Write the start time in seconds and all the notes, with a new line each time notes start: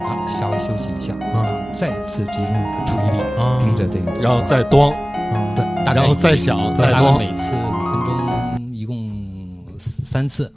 Already playing: C#2 F3 G#3 G#4 C#5 D#5 F5 F#5 G#5
0.00 A#5
0.04 C6
0.11 G#2 G#5
0.18 A#5
0.27 G#5
0.34 F3 F#5
0.43 F5
0.52 C2 D#5
0.79 C3
1.02 D#3
1.21 G#3 F#5
1.43 G#4 F5
1.69 G#3
1.88 G#4 D#5
2.14 G#3
2.28 F5
2.36 G#4
2.43 F#5
2.55 D#3 G#5
2.65 A#5
2.73 G#5
2.80 C3 F#5
2.88 F5
2.98 D#3 D#5
3.08 C#5
3.18 C#2 C5
3.45 G#2
3.68 F3
3.90 G#3
4.07 G#4 C#5
4.29 G#3 F5
4.50 G#4 D#5
4.71 G#3 F5
4.91 G#4 G#5
5.14 F3 F#5
5.35 G#2 G#5
5.57 F3 F#5
5.77 F2 F5
6.01 C#3
6.21 F3
6.41 C#4
6.58 G#4 F#5
6.79 C#4 D#5
7.00 G#4 F5
7.25 C#4
7.39 F#5
7.47 G#4
7.53 G#5
7.64 A#5
7.69 F3 C6
7.80 C#6
7.86 C#3 D#6
7.93 C#6
8.01 C6
8.09 F3 A#5
8.19 G#5
8.28 A#1 F#5
8.52 A#2